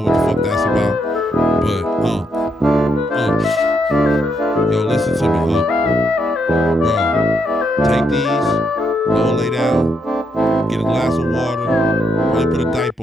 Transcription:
<<
  \new Staff \with { instrumentName = "Clarinet" } { \time 2/4 \key a \minor \tempo 4 = 93 r8 b'16 d''16 c''8 b'16 a'16 | gis'4 r4 | r8 b'16 c''16 d''16 e''16 e''8 | d''16 c''16 b'8 a'8 c''8 |
r8 d''16 f''16 e''8 d''16 c''16~ | c''16 r16 d''16 f''16 e''8 d''16 c''16~ | c''16 r16 b'16 d''16 d''8 a'8~ | a'4 r4 |
r4 \tuplet 3/2 { d''8 c''8 d''8 } | c''8 b'8 \tuplet 3/2 { a'8 b'8 a'8 } | }
  \new Staff \with { instrumentName = "Accordion" } { \time 2/4 \key a \minor <gis b e'>8 r16 <gis b e'>16 r8 <gis b e'>16 r16 | <gis b e'>8 r16 <gis b e'>16 r8 <gis b e'>16 r16 | <a d' f'>8 r16 <a d' f'>16 r8 <a d' f'>16 r16 | <a d' f'>8 r16 <a d' f'>16 r8 <a d' f'>16 r16 |
<gis b e'>8 r16 <gis b e'>16 r8 <gis b e'>16 r16 | <gis b e'>8 r16 <gis b e'>16 r8 <gis b e'>16 r16 | <a d' f'>8 r16 <a d' f'>16 r8 <a d' f'>16 r16 | <a c' e'>8 r16 <a c' d'>16 r8 <a c' d'>16 r16 |
<a c' e'>8 r16 <a c' e'>16 r8 <a c' e'>16 r16 | <a c' e'>8 r16 <a c' e'>16 r8 <a c' e'>16 r16 | }
  \new Staff \with { instrumentName = "Tuba" } { \clef bass \time 2/4 \key a \minor e,,4 b,,8 r8 | e,,4 a,,8 r8 | d,4 a,,8 r8 | d,4 a,,8 gis,,16 f,,16 |
e,4 b,,8 r8 | e,4 a,,8 r8 | d,4 a,,8 r8 | a,,4 e,8 r8 |
a,,4 e,4 | a,,4 e,4 | }
>>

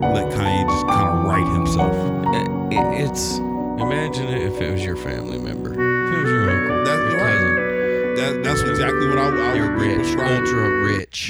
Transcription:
<<
  \new Staff \with { instrumentName = "Clarinet" } { \time 3/4 \key b \minor \tempo 4 = 67 r2. | r2. | fis'8 a'16 cis''16 d''8 cis''8 b'4 | a'8 g'8 fis'16 d'16 e'8 fis'4 | }
  \new Staff \with { instrumentName = "Grand piano" } { \time 3/4 \key b \minor <b' d'' fis''>8 a''16 cis'''16 <g'' d'''>8 cis'''8 <ais' cis'' fis''>8 ais''8 | <d'' fis'' ais''>4 <d'' fis'' b''>4 r4 | r2. | r2. | }
  \new Staff \with { instrumentName = "Grand piano" } { \time 3/4 \key b \minor d,16 d16 b16 d'16 e,16 e16 cis'16 e16 fis,16 cis16 ais16 cis'16 | <b,, b,>16 fis16 b16 d'16 fis'16 b'16 fis'16 d'16 fis'16 d'16 b16 fis16 | b,16 fis16 b16 d'16 fis'16 d'16 b16 fis16 b16 fis'16 b16 fis16 | d,16 d16 b16 d'16 fis'16 d'16 b16 d16 b16 fis'16 b16 d16 | }
>>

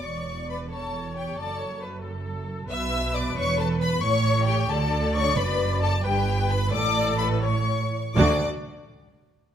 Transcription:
<<
  \new Staff \with { instrumentName = "Violin section" } { \time 6/8 \key d \major \tempo 4. = 89 cis'''4 b''8 a''4 g''8 | a''4 r2 | e'''4 d'''8 cis'''8 a''8 b''8 | cis'''4 g''8 a''4 cis'''8 |
b''4 a''8 g''4 b''8 | d'''4 b''8 cis'''4. | d'''8 r2 r8 | }
  \new Staff \with { instrumentName = "Viola section" } { \time 6/8 \key d \major d''4. cis''4. | d''8 cis''8 b'8 a'4. | b'2. | cis''4. d''4.~ |
d''4. b'4. | a'4. cis''8. r8. | <d' fis'>8 r2 r8 | }
  \new Staff \with { instrumentName = "Violin section" } { \time 6/8 \key d \major cis''4 b'8 a'4 g'8 | a'4 r2 | e''4 d''8 cis''8 a'8 b'8 | cis''4 g'8 a'4 cis''8 |
b'4 a'8 g'4 b'8 | d''4 b'8 cis''4. | d''8 r2 r8 | }
  \new Staff \with { instrumentName = "Cello section" } { \clef bass \time 6/8 \key d \major e,2. | fis,2. | b,4. e,4. | a,4. d4. |
fis,4. g,4. | a,2~ a,8 r8 | d,8 r2 r8 | }
  \new Staff \with { instrumentName = "Double bass section" } { \clef bass \time 6/8 \key d \major e,,2. | fis,,2. | b,,4. e,,4. | a,,4. d,4. |
fis,,4. g,,4. | a,,2~ a,,8 r8 | d,8 r2 r8 | }
>>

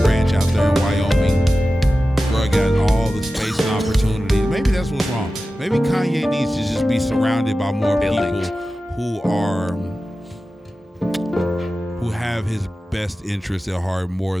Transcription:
<<
  \new Staff \with { instrumentName = "Felt piano" } { \time 4/4 \key f \mixolydian \tempo 4 = 85 a'8. <d' d''>8. <c' c''>2 bes'8~ | bes'4 <a a'>4 <g g'>4. r8 | bes'8. <d' d''>8. <c' c''>8 <c' c''>4 <d' d''>8 <f' f''>8~ | <f' f''>2. r4 |
<f' a' c''>1 | }
  \new Staff \with { instrumentName = "Felt piano" } { \clef bass \time 4/4 \key f \mixolydian <c f a>4. <c f a>8 r4. <ees g bes>8~ | <ees g bes>4 r2. | <d bes c'>8 r2. r8 | r4 <f a d'>4. r4 <f a d'>8 |
f,1 | }
  \new Staff \with { instrumentName = "Fingered electric bass" } { \clef bass \time 4/4 \key f \mixolydian f,,4. f,,4 c,4 g,,8 | r1 | r1 | r1 |
r1 | }
  \new DrumStaff \with { instrumentName = "Drums" } \drummode { \time 4/4 <hh bd>8 hh8 <hh sn>8 <hh bd>16 hh16 <hh bd>8 <hh bd>8 <hh sn>8 hh8 | <hh bd>16 hh16 hh8 <hh sn>8 <hh bd>8 <hh bd>8 <hh bd>8 <hh sn>8 hh8 | r4 r4 r4 r4 | r4 r4 r4 r4 |
r4 r4 r4 r4 | }
>>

